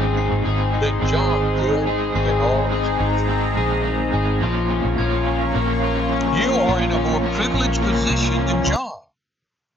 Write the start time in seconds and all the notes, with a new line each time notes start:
Already playing: G#1 G#2 D#3 G#3 C4 D#4 G#4 C5 D#5 C6
0.17 D#4 C7
0.32 G#1
0.44 G#1 G#3 C4 D#4
0.49 G#4
0.74 D#4
1.01 G#1 G#2 D#3 G#3 C4 D#4 G#4
1.30 G#4
1.59 D#4
1.86 D#4 G#4
1.90 G#3 C4
2.14 G#1 G#2 D#3 G#3 C4 D#4 A#5 C7
2.18 G#4
2.43 D#4
2.71 G#3 C4 D#4 G#4
2.76 G#4
3.00 G#1 D#4
3.28 G#2 D#3 G#3 C4 D#4 G#4
3.57 A#1 G#4
3.85 D#4
4.11 G#1 D#4 G#4
4.16 G#3 C4
4.41 A#1 A#2 F3 A#3 C#4 A#4 C#5 F5 C#6
4.45 F4
4.70 C#4
4.84 A#1
4.97 A#1 F3 A#3 G#6
5.01 C#4 F4
5.27 C#4
5.53 A#1 A#2 F3
5.57 A#3 C#4 F4
5.84 F4
6.12 C#4
6.40 F4
6.67 A#1 A#2 F3 A#3 C#4
6.71 F4
6.97 C#4
7.23 F3 A#3 C#4
7.29 F4
7.54 A#1 C#4
7.80 A#2 F3 A#3 C#4 F4
8.10 C2 F4
8.38 C#4
8.65 C#2 C#4 F4
8.70 A#3